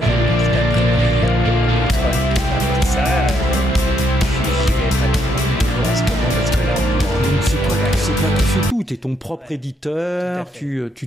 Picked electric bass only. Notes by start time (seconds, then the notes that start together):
0.06 A#1
0.29 A#1
0.52 A#1
0.76 A#1
0.98 A#1
1.22 A#1
1.46 A#1
1.90 C2
2.15 C2
2.60 C2
2.82 C2
3.07 C2
3.75 C2
3.99 C2
4.22 C2
4.45 C2
4.68 C2
4.91 C2
5.14 C2
5.61 A#1
5.84 A#1
6.07 A#1
6.32 A#1
6.53 A#1
6.78 A#1
7.00 F#1
7.47 G1
7.72 G1
7.93 G1
8.18 G1
8.39 G1
8.65 G1